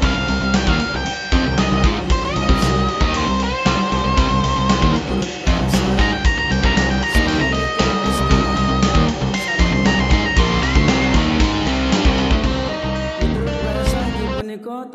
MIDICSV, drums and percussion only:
0, 0, Header, 1, 2, 480
1, 0, Start_track
1, 0, Key_signature, -3, "minor"
1, 0, Tempo, 517688
1, 23, Time_signature, 4, 2, 24, 8
1, 13360, End_track
2, 0, Start_track
2, 0, Title_t, "Drums"
2, 22, Note_on_c, 9, 36, 102
2, 22, Note_on_c, 9, 51, 91
2, 114, Note_off_c, 9, 36, 0
2, 114, Note_off_c, 9, 51, 0
2, 259, Note_on_c, 9, 51, 69
2, 352, Note_off_c, 9, 51, 0
2, 498, Note_on_c, 9, 51, 99
2, 499, Note_on_c, 9, 38, 112
2, 591, Note_off_c, 9, 51, 0
2, 592, Note_off_c, 9, 38, 0
2, 621, Note_on_c, 9, 36, 101
2, 714, Note_off_c, 9, 36, 0
2, 739, Note_on_c, 9, 51, 67
2, 832, Note_off_c, 9, 51, 0
2, 981, Note_on_c, 9, 51, 90
2, 1073, Note_off_c, 9, 51, 0
2, 1224, Note_on_c, 9, 51, 63
2, 1225, Note_on_c, 9, 36, 101
2, 1317, Note_off_c, 9, 36, 0
2, 1317, Note_off_c, 9, 51, 0
2, 1462, Note_on_c, 9, 51, 95
2, 1463, Note_on_c, 9, 38, 108
2, 1554, Note_off_c, 9, 51, 0
2, 1555, Note_off_c, 9, 38, 0
2, 1701, Note_on_c, 9, 51, 66
2, 1704, Note_on_c, 9, 36, 106
2, 1794, Note_off_c, 9, 51, 0
2, 1797, Note_off_c, 9, 36, 0
2, 1947, Note_on_c, 9, 36, 100
2, 1947, Note_on_c, 9, 51, 92
2, 2040, Note_off_c, 9, 36, 0
2, 2040, Note_off_c, 9, 51, 0
2, 2189, Note_on_c, 9, 51, 62
2, 2281, Note_off_c, 9, 51, 0
2, 2309, Note_on_c, 9, 36, 103
2, 2401, Note_off_c, 9, 36, 0
2, 2431, Note_on_c, 9, 51, 86
2, 2432, Note_on_c, 9, 38, 109
2, 2524, Note_off_c, 9, 51, 0
2, 2525, Note_off_c, 9, 38, 0
2, 2674, Note_on_c, 9, 51, 63
2, 2767, Note_off_c, 9, 51, 0
2, 2789, Note_on_c, 9, 36, 108
2, 2882, Note_off_c, 9, 36, 0
2, 2913, Note_on_c, 9, 51, 95
2, 3006, Note_off_c, 9, 51, 0
2, 3151, Note_on_c, 9, 51, 64
2, 3244, Note_off_c, 9, 51, 0
2, 3391, Note_on_c, 9, 51, 94
2, 3392, Note_on_c, 9, 38, 105
2, 3484, Note_off_c, 9, 51, 0
2, 3485, Note_off_c, 9, 38, 0
2, 3634, Note_on_c, 9, 51, 67
2, 3727, Note_off_c, 9, 51, 0
2, 3871, Note_on_c, 9, 36, 103
2, 3871, Note_on_c, 9, 51, 104
2, 3963, Note_off_c, 9, 36, 0
2, 3964, Note_off_c, 9, 51, 0
2, 4115, Note_on_c, 9, 51, 77
2, 4208, Note_off_c, 9, 51, 0
2, 4352, Note_on_c, 9, 51, 100
2, 4353, Note_on_c, 9, 38, 110
2, 4445, Note_off_c, 9, 51, 0
2, 4446, Note_off_c, 9, 38, 0
2, 4472, Note_on_c, 9, 36, 102
2, 4565, Note_off_c, 9, 36, 0
2, 4597, Note_on_c, 9, 51, 70
2, 4690, Note_off_c, 9, 51, 0
2, 4841, Note_on_c, 9, 51, 100
2, 4934, Note_off_c, 9, 51, 0
2, 5073, Note_on_c, 9, 36, 105
2, 5075, Note_on_c, 9, 51, 70
2, 5166, Note_off_c, 9, 36, 0
2, 5168, Note_off_c, 9, 51, 0
2, 5318, Note_on_c, 9, 51, 96
2, 5319, Note_on_c, 9, 38, 108
2, 5410, Note_off_c, 9, 51, 0
2, 5411, Note_off_c, 9, 38, 0
2, 5553, Note_on_c, 9, 36, 105
2, 5559, Note_on_c, 9, 51, 69
2, 5646, Note_off_c, 9, 36, 0
2, 5651, Note_off_c, 9, 51, 0
2, 5792, Note_on_c, 9, 36, 110
2, 5798, Note_on_c, 9, 51, 90
2, 5885, Note_off_c, 9, 36, 0
2, 5890, Note_off_c, 9, 51, 0
2, 6041, Note_on_c, 9, 51, 68
2, 6134, Note_off_c, 9, 51, 0
2, 6152, Note_on_c, 9, 36, 106
2, 6245, Note_off_c, 9, 36, 0
2, 6277, Note_on_c, 9, 51, 93
2, 6278, Note_on_c, 9, 38, 111
2, 6370, Note_off_c, 9, 51, 0
2, 6371, Note_off_c, 9, 38, 0
2, 6513, Note_on_c, 9, 51, 67
2, 6605, Note_off_c, 9, 51, 0
2, 6628, Note_on_c, 9, 36, 100
2, 6721, Note_off_c, 9, 36, 0
2, 6752, Note_on_c, 9, 51, 88
2, 6844, Note_off_c, 9, 51, 0
2, 6994, Note_on_c, 9, 51, 67
2, 7087, Note_off_c, 9, 51, 0
2, 7225, Note_on_c, 9, 51, 96
2, 7226, Note_on_c, 9, 38, 108
2, 7318, Note_off_c, 9, 51, 0
2, 7319, Note_off_c, 9, 38, 0
2, 7469, Note_on_c, 9, 51, 68
2, 7562, Note_off_c, 9, 51, 0
2, 7703, Note_on_c, 9, 36, 100
2, 7707, Note_on_c, 9, 51, 102
2, 7796, Note_off_c, 9, 36, 0
2, 7800, Note_off_c, 9, 51, 0
2, 7943, Note_on_c, 9, 51, 69
2, 8036, Note_off_c, 9, 51, 0
2, 8182, Note_on_c, 9, 51, 103
2, 8183, Note_on_c, 9, 38, 115
2, 8275, Note_off_c, 9, 51, 0
2, 8276, Note_off_c, 9, 38, 0
2, 8298, Note_on_c, 9, 36, 107
2, 8390, Note_off_c, 9, 36, 0
2, 8423, Note_on_c, 9, 51, 75
2, 8515, Note_off_c, 9, 51, 0
2, 8658, Note_on_c, 9, 51, 105
2, 8751, Note_off_c, 9, 51, 0
2, 8896, Note_on_c, 9, 36, 103
2, 8896, Note_on_c, 9, 51, 73
2, 8988, Note_off_c, 9, 36, 0
2, 8989, Note_off_c, 9, 51, 0
2, 9138, Note_on_c, 9, 51, 100
2, 9139, Note_on_c, 9, 38, 114
2, 9230, Note_off_c, 9, 51, 0
2, 9231, Note_off_c, 9, 38, 0
2, 9373, Note_on_c, 9, 36, 104
2, 9373, Note_on_c, 9, 51, 76
2, 9466, Note_off_c, 9, 36, 0
2, 9466, Note_off_c, 9, 51, 0
2, 9611, Note_on_c, 9, 36, 109
2, 9611, Note_on_c, 9, 51, 96
2, 9704, Note_off_c, 9, 36, 0
2, 9704, Note_off_c, 9, 51, 0
2, 9854, Note_on_c, 9, 51, 72
2, 9946, Note_off_c, 9, 51, 0
2, 9971, Note_on_c, 9, 36, 106
2, 10064, Note_off_c, 9, 36, 0
2, 10089, Note_on_c, 9, 51, 95
2, 10090, Note_on_c, 9, 38, 121
2, 10182, Note_off_c, 9, 51, 0
2, 10183, Note_off_c, 9, 38, 0
2, 10330, Note_on_c, 9, 51, 66
2, 10331, Note_on_c, 9, 36, 105
2, 10423, Note_off_c, 9, 36, 0
2, 10423, Note_off_c, 9, 51, 0
2, 10571, Note_on_c, 9, 36, 105
2, 10572, Note_on_c, 9, 51, 93
2, 10663, Note_off_c, 9, 36, 0
2, 10665, Note_off_c, 9, 51, 0
2, 10817, Note_on_c, 9, 51, 68
2, 10910, Note_off_c, 9, 51, 0
2, 11055, Note_on_c, 9, 51, 91
2, 11056, Note_on_c, 9, 38, 117
2, 11148, Note_off_c, 9, 51, 0
2, 11149, Note_off_c, 9, 38, 0
2, 11173, Note_on_c, 9, 36, 108
2, 11265, Note_off_c, 9, 36, 0
2, 11293, Note_on_c, 9, 51, 67
2, 11386, Note_off_c, 9, 51, 0
2, 11412, Note_on_c, 9, 36, 107
2, 11505, Note_off_c, 9, 36, 0
2, 11531, Note_on_c, 9, 36, 89
2, 11535, Note_on_c, 9, 49, 80
2, 11624, Note_off_c, 9, 36, 0
2, 11627, Note_off_c, 9, 49, 0
2, 12013, Note_on_c, 9, 46, 46
2, 12106, Note_off_c, 9, 46, 0
2, 12252, Note_on_c, 9, 36, 85
2, 12344, Note_off_c, 9, 36, 0
2, 12491, Note_on_c, 9, 46, 49
2, 12584, Note_off_c, 9, 46, 0
2, 12855, Note_on_c, 9, 36, 92
2, 12948, Note_off_c, 9, 36, 0
2, 12977, Note_on_c, 9, 46, 45
2, 13070, Note_off_c, 9, 46, 0
2, 13360, End_track
0, 0, End_of_file